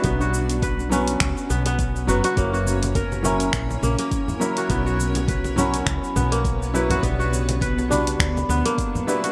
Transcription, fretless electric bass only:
X:1
M:4/4
L:1/8
Q:"Swing 16ths" 1/4=103
K:Bm
V:1 name="Fretless electric bass" clef=bass
B,,,4 C,, B,,,2 F,,, | F,,,4 ^A,,, A,,, z2 | B,,,4 C,, B,,,3 | B,,,4 D,, D,, z2 |]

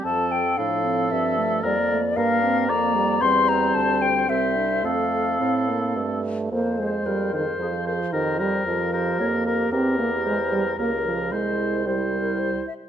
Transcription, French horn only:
X:1
M:3/4
L:1/8
Q:1/4=112
K:F
V:1 name="French horn" clef=bass
F,2 F,4 | G, A, B, C B, G, | G,4 G,2 | A,2 C B, A,2 |
[K:Fm] B, A, G, E, F,2 | E, G, F,2 B,2 | C B, A, G, B, F, | A,2 G,3 z |]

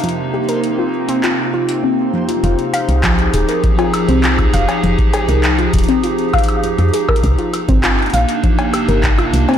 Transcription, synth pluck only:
X:1
M:4/4
L:1/16
Q:1/4=100
K:Fdor
V:1 name="Synth pluck"
F, z G B z F z C F z F z C z F, F | F z f z F, z A B z F z C F z f z | F, z A B z F z C F z f z F, z A B | z F z C F z f z F, z G B z F z C |]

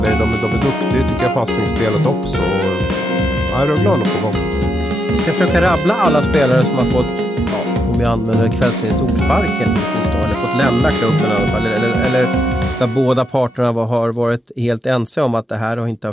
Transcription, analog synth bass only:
X:1
M:4/4
L:1/16
Q:"Swing 16ths" 1/4=105
K:Ebdor
V:1 name="Analog synth bass" clef=bass
E,,2 z D,, z2 E,,2 z2 E,, E,, z E, z G,,, | A,,, z2 B,,, z2 C,,2 B,,, z A,, z3 A,,, D,, | E,,2 z D,, z2 E,,2 z2 E,, E,, z E, z G,,, | A,,, z2 B,,, z2 C,,2 B,,, z A,, z3 A,,, D,, |
E,,2 z D,, z2 E,,2 z2 E,, E,, z E, z G,,, | A,,, z2 B,,, z2 C,,2 z8 |]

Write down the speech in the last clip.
Det är, de, de är duktiga tycker jag passningsspelet också. Ja, Rögle har något på gång. Jag ska försöka rabbla alla spelare som har fått, ja, om vi använder kvällstidningens ordsparken hittills då, eller fått lämna klubben i alla fall, eller, eller, eller där båda parterna var, har varit helt ense om att det här har inte har